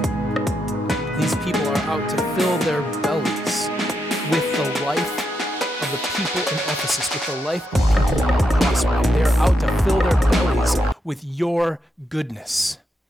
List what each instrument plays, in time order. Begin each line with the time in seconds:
Already playing: analog synth pad G#2 B2 G#3 D#4 B4, grand piano G#4 G#5, riser
0.04 kick, closed hi-hat
0.36 cross-stick
0.47 kick, closed hi-hat
0.68 closed hi-hat
0.90 grand piano B3 B4, analog synth pad D#5, kick, snare, closed hi-hat
1.22 snare, closed hi-hat
1.32 kick, closed hi-hat
1.54 grand piano G#3 G#4, snare, closed hi-hat
1.65 closed hi-hat
1.75 kick, snare, closed hi-hat
2.18 grand piano A#3 A#4, kick, closed hi-hat
2.40 snare, open hi-hat
2.61 kick, snare, closed hi-hat
2.93 closed hi-hat
3.04 grand piano G#3 G#4, kick, closed hi-hat
3.25 snare, closed hi-hat
3.36 closed hi-hat
3.47 kick, snare, closed hi-hat
3.79 snare
3.90 kick, closed hi-hat
4.11 snare, open hi-hat
4.32 grand piano B3 B4, analog synth pad F#5, kick, snare, closed hi-hat
4.54 snare
4.65 closed hi-hat
4.75 kick, snare, closed hi-hat
4.97 grand piano G#3 G#4, snare, closed hi-hat
5.08 closed hi-hat
5.18 kick, snare, closed hi-hat
5.40 snare
5.61 grand piano B3 B4, kick, snare, closed hi-hat
5.82 snare, open hi-hat
6.04 kick, snare, closed hi-hat
6.15 snare
6.25 snare
6.36 snare, closed hi-hat
6.47 grand piano C#4 C#5, kick, snare, closed hi-hat
6.58 snare
6.68 snare, closed hi-hat
6.79 snare, closed hi-hat
6.89 kick, snare, closed hi-hat
7.00 snare
7.11 snare
7.22 snare
7.75 wobble bass G#1, analog synth pad B3 D#4 G#4, kick, closed hi-hat, crash, impact
7.97 cross-stick
8.08 closed hi-hat
8.18 wobble bass B1, closed hi-hat
8.29 cross-stick
8.40 kick, closed hi-hat
8.50 cross-stick, closed hi-hat
8.61 snare, closed hi-hat
8.82 wobble bass A#1
9.04 detuned saw bass A#1, closed hi-hat
9.25 cross-stick, open hi-hat
9.47 detuned saw bass A1, kick, closed hi-hat
9.68 detuned saw bass G#1, cross-stick
9.79 kick, closed hi-hat
9.90 wobble bass B1, closed hi-hat
10.00 cross-stick
10.11 kick, closed hi-hat
10.22 cross-stick, closed hi-hat
10.32 snare, closed hi-hat
10.54 wobble bass A#1
10.75 wobble bass G#1, closed hi-hat